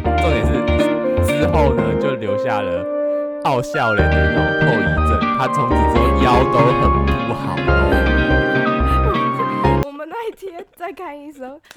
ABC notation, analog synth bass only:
X:1
M:4/4
L:1/16
Q:"Swing 16ths" 1/4=122
K:Fdor
V:1 name="Analog synth bass" clef=bass
E,,3 D,, z E,, E,2 z F,, z F,, D,,2 E,,2 | z16 | [K:Ebmix] E,,3 E,, E, E, z E,, E,,2 z4 =D,,2 | D,,3 D,, D, D, z D,, D,,2 z4 D,,2 |
C,,3 C,, C, C, z C,, C,,2 z4 D,,2 |]